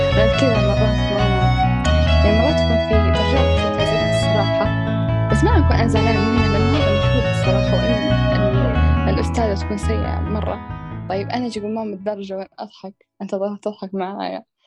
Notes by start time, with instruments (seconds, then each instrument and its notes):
Already playing: clean electric guitar F#2 F#3 A3 F#4 A4, lead electric guitar C#5
0.11 picked electric bass B1, clean electric guitar A4, lead electric guitar C#5
0.34 picked electric bass A1, clean electric guitar F#4, lead electric guitar E5
0.55 picked electric bass B1, clean electric guitar B2, lead electric guitar D#5
0.77 picked electric bass B1, clean electric guitar B3
0.98 clean electric guitar C#4
1.19 picked electric bass B1, clean electric guitar F#4, lead electric guitar F#5
1.42 picked electric bass B1, clean electric guitar F#3
1.63 picked electric bass B1, clean electric guitar C#4
1.85 picked electric bass D#2, clean electric guitar F#4, lead electric guitar D#5
2.06 picked electric bass D#2, clean electric guitar C#4, lead electric guitar E5
2.28 picked electric bass E2, clean electric guitar E3
2.49 picked electric bass E2, clean electric guitar B3
2.93 picked electric bass E2, clean electric guitar G#4
3.14 picked electric bass E2, clean electric guitar G#3, lead electric guitar B4
3.36 picked electric bass E2, clean electric guitar D#4, lead electric guitar C#5
3.57 picked electric bass G#2, clean electric guitar G#4, lead electric guitar D#5
3.79 picked electric bass G#1, clean electric guitar D#4, lead electric guitar E5
4.00 picked electric bass A1, clean electric guitar A2
4.22 picked electric bass A1, clean electric guitar C#4
4.44 clean electric guitar E4
4.65 picked electric bass A1, clean electric guitar A4
4.87 picked electric bass A1, clean electric guitar A3
5.08 picked electric bass A1, clean electric guitar E4
5.30 picked electric bass C#2, clean electric guitar A4
5.51 picked electric bass E1, clean electric guitar E4
5.73 picked electric bass F#1, clean electric guitar F#2
5.95 picked electric bass F#1, clean electric guitar A3, lead electric guitar A4
6.16 clean electric guitar F#4
6.37 picked electric bass F#1, lead electric guitar A4, clean electric guitar A4
6.59 picked electric bass F#1, clean electric guitar F#3
6.74 lead electric guitar D#5
6.80 picked electric bass F#1, clean electric guitar F#4, lead electric guitar C#5
7.02 picked electric bass B1, clean electric guitar A4
7.24 picked electric bass A1, clean electric guitar F#4
7.44 picked electric bass B1, clean electric guitar B2, lead electric guitar D#5
7.67 picked electric bass B1, clean electric guitar B3
7.89 clean electric guitar C#4
8.10 picked electric bass B1, clean electric guitar F#4
8.31 picked electric bass B1, clean electric guitar F#3
8.53 picked electric bass B1, clean electric guitar C#4
8.75 picked electric bass D#2, clean electric guitar F#4
8.96 picked electric bass D#2, clean electric guitar C#4
9.18 picked electric bass E2, clean electric guitar E3
9.39 picked electric bass E2, clean electric guitar B3
9.61 clean electric guitar D#4
9.83 picked electric bass E2, clean electric guitar G#4
10.04 picked electric bass E2, clean electric guitar B3
10.26 picked electric bass E2, clean electric guitar D#4
10.48 picked electric bass G#2, clean electric guitar B3
10.69 picked electric bass G#1, clean electric guitar D#4
10.91 picked electric bass A1, clean electric guitar A2
11.13 picked electric bass A1, clean electric guitar C#4
11.35 clean electric guitar E4
11.57 picked electric bass A1, clean electric guitar A4
11.78 picked electric bass A1, clean electric guitar C#4
12.00 picked electric bass A1, clean electric guitar E4
12.22 picked electric bass E2, clean electric guitar C#4
12.43 picked electric bass G#1, clean electric guitar E4